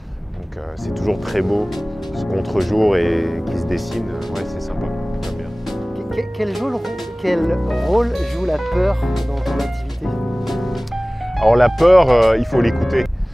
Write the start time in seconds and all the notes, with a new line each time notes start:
0.78 A#2 F3
0.84 G#3, brush sweep
0.89 C#4
1.27 A#4, snare, hi-hat pedal
1.43 G#4
1.58 F4
1.66 D#2 D#3
1.72 G3, snare, hi-hat pedal
1.76 C#4
2.02 snare
2.14 A#2 F3 G#3, brush sweep
2.19 C#4
2.60 F4, snare, hi-hat pedal
2.71 G#4
2.81 A#4
2.93 C5
3.03 A2 G3 B3 C#4
3.47 A#2 F3 G#3 C#4, brush sweep
3.77 snare
3.91 F4, snare, hi-hat pedal
4.13 G#4
4.21 snare
4.29 D#2
4.33 D#3 G3, snare, hi-hat pedal
4.41 C#4
4.76 A#2 F3 G#3, brush sweep
4.81 C#4
5.23 snare, hi-hat pedal
5.66 A2 G3 B3 C#4, snare, hi-hat pedal
6.10 G#1 A#4, brush sweep
6.55 G#4, snare, hi-hat pedal
6.84 A#4, snare
6.98 snare, hi-hat pedal
7.27 D#3 F#3 A3 C#4
7.41 B1 B4, brush sweep
7.70 D#5
8.14 C#5, kick, ride
8.29 hi-hat pedal
8.59 B4
8.71 A#1 C5, brush sweep
9.02 C#3 F3 G#3 C4
9.16 snare, hi-hat pedal
9.41 C5
9.46 C#3 F3 G#3 C4 C#5, snare
9.59 F5, snare, hi-hat pedal
9.89 snare
10.03 A1 C#3 F#3 G3 B3, brush sweep
10.47 C#3 F#3 G3 B3, snare, hi-hat pedal
10.76 snare
10.92 G5
11.21 F#5
11.34 G#1 G#5, brush sweep
11.65 G5
11.78 F5, snare, hi-hat pedal
12.08 E5, snare
12.22 D#5, snare, hi-hat pedal
12.52 C#3 F3 G3 C4 C#5
12.65 D#2 C5, brush sweep
12.81 C#5
12.95 C5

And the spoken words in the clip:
Donc euh, c'est toujours très beau, ce contre-jour et qui se dessine. Ouais, c'est sympa, j'aime bien. Quel, rôle joue la peur dans ton activité? Alors la peur, euh, il faut l'écouter.